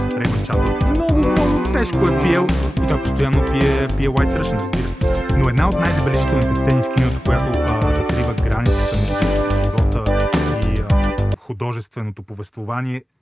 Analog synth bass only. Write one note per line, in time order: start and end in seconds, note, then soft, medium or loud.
0.24 0.44 G1 loud
0.53 0.72 G1 loud
0.81 1.00 G1 loud
1.09 1.28 G1 loud
1.37 1.56 G1 loud
1.65 1.85 B1 medium
1.93 2.32 C2 loud
2.49 2.69 C2 loud
2.77 2.97 C2 loud
3.05 3.25 C2 loud
3.33 3.53 C2 loud
3.61 3.81 C2 loud
3.89 4.09 G1 medium
4.17 4.56 F1 loud
4.73 4.93 F1 loud
5.01 5.21 F1 loud
5.29 5.49 F1 loud
5.57 5.77 F1 loud
5.85 6.05 F1 loud
6.13 6.72 C2 loud
6.98 7.17 C2 loud
7.25 7.45 C2 loud
7.54 7.73 D2 loud
7.82 8.01 D2 loud
8.09 8.29 D2 loud
8.38 8.58 F#1 medium
8.66 8.85 G1 loud
8.94 9.13 G1 loud
9.22 9.41 G1 loud
9.50 9.70 G1 loud
9.78 9.98 G1 loud
10.06 10.26 G1 loud
10.34 10.54 D2 loud
10.62 10.82 F1 medium
10.90 11.10 G1 loud
11.18 11.34 G1 loud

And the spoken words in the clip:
Рейман Чандлър, много, много тежко е пиел и той постоянно пие, пие White Russian, разбира се. Но една от най-забележителните сцени в киното, която а, затрива границата между живота и а, художественото повествование,